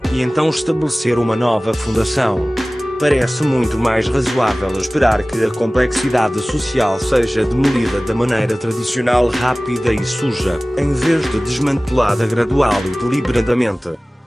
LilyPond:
<<
  \new Staff \with { instrumentName = "Harp" } { \time 4/4 \key g \major \tempo 4 = 142 a'8 fis'4 fis'4 g'8 a'4 | a'8 fis'4 fis'4 g'8 a'8 b'8 | a'8 fis'4 fis'4 g'8 a'4 | a'8 fis'4 fis'4 g'8 a'8 b'8 |
a'8 fis'4 fis'4 g'8 a'4 | a'8 fis'4 fis'4 g'8 a'8 b'8 | a'8 fis'4 fis'4 g'8 a'4 | a'8 fis'4 fis'4 g'8 a'8 b'8 | }
  \new Staff \with { instrumentName = "808-style bass" } { \clef bass \time 4/4 \key g \major r1 | b,,8 b,,8 b,8 b,,4.~ b,,16 b,,16 b,8~ | b,8 b,,4 b,,8 r8 b,,4~ b,,16 b,,16 | a,,8 a,4 a,,4 r8. a,,16 a,,8 |
r8 a,,4 a,,4 a,,4~ a,,16 b,16 | r4. b,,4.~ b,,16 b,,16 b,8~ | b,8 b,,4 b,,8 r8 b,,4~ b,,16 b,,16 | a,,8 a,4 a,,4 r8. a,,16 a,,8 | }
  \new DrumStaff \with { instrumentName = "Drums" } \drummode { \time 4/4 <bd sn>4 r4 r4 r4 | <cymc hh>8 hho8 hh4 \tuplet 3/2 { <hc hh sn>16 hh16 hh16 hh16 r16 r16 } hh16 ss16 hh8 | hh8 hho8 hh4 <hc hh sn>8 <hc sn>8 hh32 hh32 hh32 hh32 hh8 | hh8 hho8 hh4 \tuplet 3/2 { <hc hh sn>16 hh16 hh16 hh16 r16 r16 } hh16 ss16 hh8 |
\tuplet 3/2 { hh16 r16 r16 <hh hho>16 hh16 hh16 } hh4 <hc hh sn>16 ss16 <hc sn>8 hh8 hh8 | hh8 hho8 hh4 \tuplet 3/2 { <hc hh sn>16 hh16 hh16 hh16 r16 r16 } hh16 ss16 hh8 | hh8 hho8 hh4 <hc hh sn>8 <hc sn>8 hh32 hh32 hh32 hh32 hh8 | hh8 hho8 hh4 \tuplet 3/2 { <hc hh sn>16 hh16 hh16 hh16 r16 r16 } hh16 ss16 hh8 | }
>>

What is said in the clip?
e então estabelecer uma nova fundação, parece muito mais razoável esperar que a complexidade social seja demolida da maneira tradicional rápida e suja, em vez de desmantelada gradual e deliberadamente.